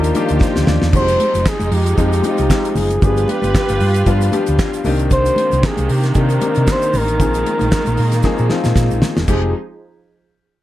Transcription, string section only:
0.00 0.92 D#3 medium
0.00 0.92 A#3 medium
0.00 0.92 F4 medium
0.00 0.92 G4 medium
0.92 2.99 F3 medium
0.92 2.99 G#3 loud
0.92 2.99 D#4 medium
3.01 4.82 G3 medium
3.01 4.83 F4 medium
3.01 4.82 B4 loud
4.84 7.17 C3 medium
4.84 9.24 D#3 loud
4.84 7.16 A#3 medium
7.19 9.26 G#3 medium
7.19 9.26 A#3 medium
9.28 9.52 F3 medium
9.28 9.52 D#4 medium
9.28 9.52 G#4 medium

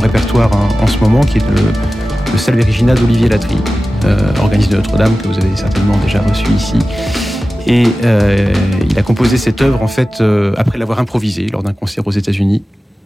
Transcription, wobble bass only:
0.00 0.16 G1 medium
0.18 0.91 A1 loud
0.91 1.21 G#1 loud
1.22 2.08 A1 loud
2.79 2.95 G1 medium
4.01 4.87 A1 loud
4.89 5.05 G1 loud
5.58 5.75 G1 medium
5.76 6.49 A1 loud
6.49 6.79 G#1 loud
9.60 9.76 A1 loud

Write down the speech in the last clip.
répertoire en, ce moment, qui est le, le Salve Regina d'Olivier Latry, euh, organiste de Notre-Dame, que vous avez certainement déjà reçu ici. Et euh, il a composé cette œuvre, en fait, euh, après l'avoir improvisée lors d'un concert aux États-Unis.